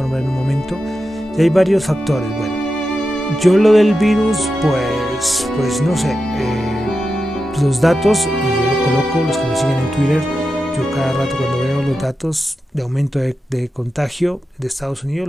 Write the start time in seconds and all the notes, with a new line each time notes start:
Already playing: D2 A3 A4
0.21 A3 D4 F#4
0.73 A3 D4 F#4
1.29 A3 D4 F#4
1.83 A2 D4 F#4 D5
2.36 A3 D4 F#4
2.87 A3 D4 F#4 A4
3.39 A3 D4 F#4 G4
3.87 D2 C#4 F#4 C#5
4.38 G3 C#4 E4
4.87 G3 C#4 E4
5.38 G3 B3 C#4 E4 F#4 B4
5.88 D2 A3 G4 A4
6.38 G3 C#4 E4 F#4
6.85 G3 C#4 E4 G4
7.35 G3 C#4 E4
7.83 E2 E4 G4 G5
8.31 B3 C#4 G4 C#5
8.79 B3 C#4 G4 B4
9.27 B3 C#4 E4 G4 E5
9.77 F2 D#4 G#4 D#5
10.28 B3 C#4 G#4 B4
10.81 B3 C#4 G#4 C#5
11.38 B3 C#4 G#4
11.93 F#2 G3 G4 D5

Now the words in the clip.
nombrar en un momento, y hay varios factores. Bueno, yo lo del virus, pues, pues no sé, eh, los datos, y yo lo coloco, los que me siguen en Twitter, yo cada rato cuando veo los datos de aumento de, de contagio de Estados Unidos,